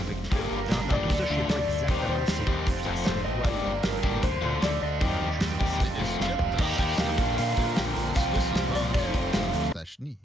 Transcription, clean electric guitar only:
0.35 0.94 A#4 medium
0.92 1.49 D5 medium
1.50 1.90 D5 medium
1.91 2.08 C5 medium
2.09 2.83 C5 loud
3.05 3.24 C5 loud
3.25 3.43 D#5 loud
3.43 3.85 D5 loud
3.83 4.24 A#4 medium
4.23 4.63 C5 medium
4.63 4.82 D5 medium
4.83 5.57 D#5 loud
6.22 6.61 F5 medium
6.61 6.79 D#5 medium
6.79 6.99 G5 loud
7.00 7.37 F5 loud
7.38 7.78 F5 medium
7.78 8.16 G5 medium
8.16 8.78 F5 medium
8.75 8.81 D5 medium
8.93 9.35 C5 medium
9.34 9.71 F5 medium

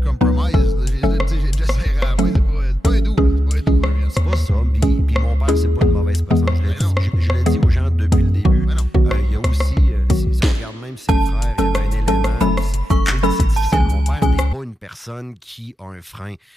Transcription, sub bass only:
0.00 0.14 B1 medium
0.21 0.49 C#2 loud
0.54 0.96 F#1 loud
1.03 1.54 F#1 loud
1.53 1.81 G#1 medium
1.86 2.28 F#1 loud
2.35 2.77 F#1 medium
2.85 3.13 G#1 loud
3.18 3.60 C#2 loud
3.67 4.09 C#2 medium
4.17 4.45 D#2 medium
4.50 4.92 C#2 loud
4.99 5.50 C#2 medium
5.48 5.77 D#2 medium
5.82 6.24 E2 loud
6.31 6.73 E2 medium
6.80 7.08 F#2 loud
7.13 7.55 E2 loud
7.63 8.14 E2 medium
8.12 8.40 F#2 loud
8.45 8.87 B1 loud
8.95 9.37 B1 medium
9.44 9.72 C#2 medium
9.77 10.19 B1 loud
10.27 10.41 B1 medium
11.09 11.51 F#1 loud
11.58 12.09 F#1 loud
12.08 12.36 G#1 loud
12.41 12.83 F#1 loud
12.90 13.32 F#1 medium
13.40 13.68 G#1 medium
13.73 14.15 C#2 loud
14.22 14.53 C#2 medium

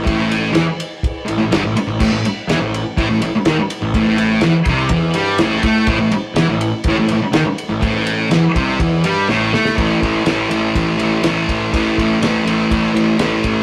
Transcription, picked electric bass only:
0.07 0.51 A1 medium
0.54 0.65 E2 medium
1.28 1.39 A1 medium
1.40 1.51 A1 medium
1.52 1.63 G1 loud
1.64 1.75 A1 medium
1.76 muted picked electric bass stroke soft
1.87 1.99 A1 medium
2.00 2.10 A1 medium
2.11 2.22 A1 medium
2.23 muted picked electric bass stroke soft
2.47 2.58 E2 loud
2.59 2.82 A1 medium
2.98 3.07 A1 loud
3.08 3.20 A1 medium
3.21 3.32 A1 medium
3.32 muted picked electric bass stroke soft
3.45 3.56 D#2 medium
3.57 muted picked electric bass stroke soft
3.82 3.93 A1 medium
3.94 4.39 A1 medium
4.42 4.53 E2 loud
4.67 4.89 C2 medium
4.90 5.13 E2 loud
5.15 5.37 G2 loud
5.37 5.61 A1 medium
5.64 5.86 A2 loud
5.87 5.98 A1 medium
5.98 6.10 A1 medium
6.11 muted picked electric bass stroke soft
6.34 6.46 E2 loud
6.47 6.70 A1 medium
6.85 6.95 A1 loud
6.95 7.07 A1 medium
7.09 7.19 A1 medium
7.20 muted picked electric bass stroke soft
7.32 7.44 D#2 medium
7.45 muted picked electric bass stroke soft
7.69 7.81 A1 medium
7.83 8.28 A1 loud
8.31 8.42 E2 medium
8.56 8.78 C2 loud
8.80 9.02 E2 loud
9.04 9.27 G2 medium
9.29 9.51 A1 medium
9.52 9.75 A2 medium
9.78 9.94 A1 medium
10.03 10.19 A1 medium
10.27 10.43 A1 medium
10.51 10.67 A1 medium
10.76 10.92 A1 medium
10.98 11.15 A1 medium
11.22 11.39 A1 medium
11.49 11.65 A1 medium
11.73 11.89 A1 medium
11.98 12.14 A1 medium
12.21 12.38 A1 medium
12.46 12.62 A1 medium
12.71 12.87 A1 medium
12.94 13.11 A1 medium
13.18 13.35 A1 medium
13.45 13.61 A1 medium

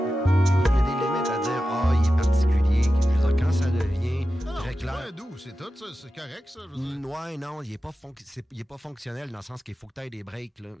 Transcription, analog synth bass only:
0.25 0.60 F#2 loud
0.65 0.83 A#1 medium
1.83 2.18 D#2 loud
2.23 3.38 C#2 loud
3.41 4.37 F2 loud
4.40 4.75 G#1 medium
4.80 4.97 C#2 medium
6.57 6.92 F2 loud
6.97 7.14 G#1 medium
7.76 8.17 G#1 medium
8.15 8.33 F2 medium
8.35 8.52 C#2 medium

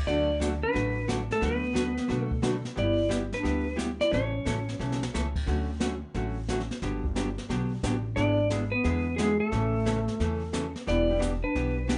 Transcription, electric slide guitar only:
0.07 0.39 D5 loud
0.63 1.06 B4 loud
1.32 1.44 A4 medium
1.45 2.26 B4 medium
2.26 2.63 A4 medium
2.79 3.09 D5 loud
3.34 3.76 B4 medium
4.01 4.13 D5 medium
4.14 5.32 C#5 medium
8.16 8.48 D5 loud
8.72 9.20 B4 loud
9.16 9.40 G#4 medium
9.40 10.72 A4 medium
10.88 11.20 D5 loud
11.44 11.86 B4 medium

